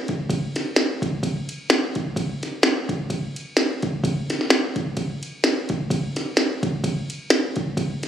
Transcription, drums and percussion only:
0.08 kick medium
0.08 ride medium
0.30 kick loud
0.30 ride medium
0.56 snare soft
0.56 ride medium
0.76 snare loud
0.76 ride medium
1.02 kick loud
1.02 ride medium
1.23 kick medium
1.23 ride medium
1.49 ride medium
1.70 snare loud
1.70 ride medium
1.95 kick medium
1.95 ride medium
2.16 kick loud
2.16 ride medium
2.43 snare soft
2.43 ride medium
2.63 snare loud
2.63 ride medium
2.89 kick loud
2.89 ride medium
3.10 kick medium
3.10 ride medium
3.36 ride medium
3.57 snare loud
3.57 ride medium
3.83 kick medium
3.83 ride medium
4.04 kick loud
4.04 ride medium
4.30 snare soft
4.30 ride medium
4.41 snare soft
4.50 snare loud
4.50 ride medium
4.76 kick medium
4.76 ride medium
4.97 kick medium
4.97 ride medium
5.23 ride medium
5.44 snare loud
5.44 ride medium
5.69 kick medium
5.69 ride medium
5.90 kick loud
5.90 ride medium
6.16 snare soft
6.16 ride medium
6.37 snare loud
6.37 ride medium
6.63 kick loud
6.63 ride medium
6.84 kick medium
6.84 ride medium
7.10 ride medium
7.30 snare loud
7.30 ride medium
7.56 kick medium
7.56 ride medium
7.77 kick loud
7.77 ride medium
8.03 snare soft
8.03 ride medium

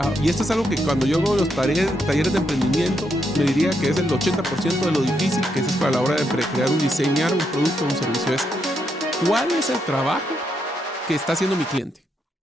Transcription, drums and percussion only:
0.03 kick loud
0.03 closed hi-hat medium
0.03 ride medium
0.16 closed hi-hat soft
0.28 open hi-hat loud
0.28 ride medium
0.40 closed hi-hat soft
0.40 percussion blips medium
0.52 kick loud
0.52 snare loud
0.52 closed hi-hat medium
0.52 ride medium
0.65 closed hi-hat soft
0.65 percussion blips medium
0.77 open hi-hat loud
0.77 ride medium
0.89 closed hi-hat soft
1.01 kick loud
1.01 closed hi-hat medium
1.01 ride medium
1.14 closed hi-hat soft
1.26 open hi-hat loud
1.26 ride medium
1.39 closed hi-hat soft
1.50 kick loud
1.50 snare loud
1.50 closed hi-hat soft
1.50 ride medium
1.63 closed hi-hat soft
1.75 open hi-hat medium
1.75 open hi-hat loud
1.88 closed hi-hat soft
1.88 percussion blips medium
2.00 kick loud
2.00 closed hi-hat medium
2.00 ride medium
2.12 closed hi-hat soft
2.24 open hi-hat loud
2.24 ride medium
2.37 closed hi-hat soft
2.37 percussion blips medium
2.49 kick loud
2.49 snare loud
2.49 closed hi-hat medium
2.49 ride medium
2.61 closed hi-hat soft
2.61 ride soft
2.61 percussion blips medium
2.73 open hi-hat loud
2.73 ride medium
2.86 snare soft
2.86 closed hi-hat soft
2.98 kick loud
2.98 closed hi-hat medium
2.98 ride medium
3.11 closed hi-hat soft
3.11 ride soft
3.23 open hi-hat loud
3.23 ride medium
3.35 closed hi-hat soft
3.35 ride soft
3.47 kick loud
3.47 snare loud
3.47 closed hi-hat soft
3.47 ride medium
3.60 closed hi-hat soft
3.72 open hi-hat loud
3.72 ride medium
3.84 closed hi-hat soft
3.96 kick loud
3.96 closed hi-hat medium
3.96 ride medium
4.09 closed hi-hat soft
4.21 open hi-hat loud
4.21 ride medium
4.34 closed hi-hat soft
4.34 percussion blips medium
4.46 kick loud
4.46 snare loud
4.46 clap loud
4.46 closed hi-hat medium
4.46 ride medium
4.58 closed hi-hat soft
4.58 percussion blips medium
4.70 open hi-hat loud
4.70 ride medium
4.83 closed hi-hat soft
4.95 kick loud
4.95 closed hi-hat medium
4.95 ride medium
5.07 closed hi-hat soft
5.19 open hi-hat loud
5.19 ride medium
5.32 closed hi-hat soft
5.44 kick loud
5.44 snare loud
5.44 clap loud
5.44 closed hi-hat soft
5.44 ride medium
5.57 closed hi-hat soft
5.69 open hi-hat medium
5.69 open hi-hat loud
5.81 closed hi-hat soft
5.81 percussion blips medium
5.93 kick loud
5.93 closed hi-hat medium
5.93 ride medium
6.06 closed hi-hat soft
6.18 open hi-hat loud
6.18 ride medium
6.30 closed hi-hat soft
6.30 percussion blips medium
6.42 kick loud
6.42 snare loud
6.42 clap loud
6.42 closed hi-hat medium
6.42 ride medium
6.55 closed hi-hat soft
6.55 ride soft
6.55 percussion blips medium
6.67 open hi-hat loud
6.67 ride medium
6.80 snare soft
6.80 closed hi-hat soft
6.92 kick loud
6.92 closed hi-hat medium
6.92 ride medium
7.04 closed hi-hat soft
7.04 ride soft
7.16 open hi-hat loud
7.16 ride medium
7.29 closed hi-hat soft
7.29 ride soft
7.41 kick loud
7.41 snare loud
7.41 clap loud
7.41 closed hi-hat soft
7.41 ride medium
7.53 closed hi-hat soft
7.65 open hi-hat loud
7.65 ride medium
7.78 closed hi-hat soft
7.90 kick loud
7.90 closed hi-hat medium
7.90 ride medium
8.03 closed hi-hat soft
8.15 open hi-hat loud
8.15 ride medium
8.27 closed hi-hat soft
8.27 percussion blips medium
8.39 kick loud
8.39 snare loud
8.39 clap loud
8.39 closed hi-hat medium
8.39 ride medium
8.52 closed hi-hat soft
8.52 percussion blips medium
8.64 snare loud
8.64 open hi-hat loud
8.64 ride medium
8.76 closed hi-hat soft
8.88 kick loud
8.88 closed hi-hat medium
8.88 ride medium
9.01 closed hi-hat soft
9.13 snare loud
9.13 open hi-hat loud
9.13 ride medium
9.25 closed hi-hat soft
9.37 kick loud
9.37 clap loud
9.37 closed hi-hat medium
9.37 open hi-hat medium
9.50 snare loud
9.50 closed hi-hat soft
9.50 ride medium
9.62 open hi-hat loud
9.75 closed hi-hat soft
9.75 open hi-hat medium
9.75 percussion blips medium

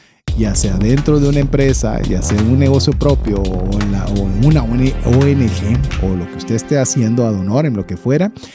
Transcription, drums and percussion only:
0.28 kick loud
0.28 closed hi-hat loud
0.45 mid tom medium
0.54 kick medium
0.64 closed hi-hat medium
0.81 mid tom medium
0.89 closed hi-hat medium
0.98 clap loud
0.98 closed hi-hat loud
1.07 mid tom medium
1.25 closed hi-hat medium
1.33 closed hi-hat medium
1.42 mid tom medium
1.61 closed hi-hat medium
1.69 kick loud
1.69 closed hi-hat medium
1.69 mid tom medium
2.04 closed hi-hat medium
2.04 mid tom medium
2.30 clap soft
2.30 closed hi-hat soft
2.30 mid tom medium
2.34 closed hi-hat soft
2.37 clap loud
2.37 closed hi-hat soft
2.39 closed hi-hat medium
2.39 closed hi-hat soft
2.43 closed hi-hat soft
2.45 closed hi-hat soft
2.66 closed hi-hat medium
2.66 mid tom medium
2.74 closed hi-hat medium
2.92 kick medium
2.92 mid tom medium
3.01 closed hi-hat medium
3.09 kick loud
3.09 closed hi-hat medium
3.27 mid tom medium
3.36 kick medium
3.45 closed hi-hat medium
3.54 mid tom soft
3.60 mid tom soft
3.66 mid tom soft
3.72 closed hi-hat medium
3.81 clap loud
3.81 closed hi-hat medium
3.90 mid tom medium
4.07 closed hi-hat medium
4.16 closed hi-hat medium
4.16 mid tom soft
4.43 closed hi-hat medium
4.51 kick loud
4.51 closed hi-hat medium
4.51 mid tom medium
4.78 mid tom soft
4.86 closed hi-hat medium
5.13 clap soft
5.13 closed hi-hat medium
5.13 mid tom medium
5.22 clap loud
5.22 closed hi-hat medium
5.39 mid tom medium
5.48 closed hi-hat medium
5.57 closed hi-hat medium
5.75 kick medium
5.75 mid tom medium
5.84 closed hi-hat soft
5.92 kick loud
5.92 clap medium
5.92 floor tom loud

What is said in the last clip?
ya sea dentro de una empresa, ya sea en un negocio propio o, en una ONG o lo que usted esté haciendo ad honorem, lo que fuera.